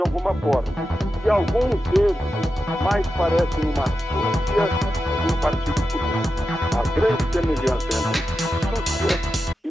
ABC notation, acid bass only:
X:1
M:4/4
L:1/16
Q:"Swing 16ths" 1/4=126
K:Clyd
V:1 name="Acid bass" clef=bass
E,, z D,, A,, E, D,, E, E,, G, E,, D,, E,, E, D,, z E,, | E,, z D,, A,, E, D,, E, E,, G, E,, D,, E,, E, D,, z E,, | E,, z D,, A,, E, D,, E, E,, G, E,, D,, E,, E, D,, z E,, | E,, z D,, A,, E, D,, E, E,, G, E,, E,, B,, B,, E,,, z G,, |
E,, z D,, A,, E, E,, E, E,, G, E,, D,, E,, E, D,, z E,, |]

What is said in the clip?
alguma forma. E alguns deles mais parecem uma súcia que um partido político. Há grande semelhança entre súcia e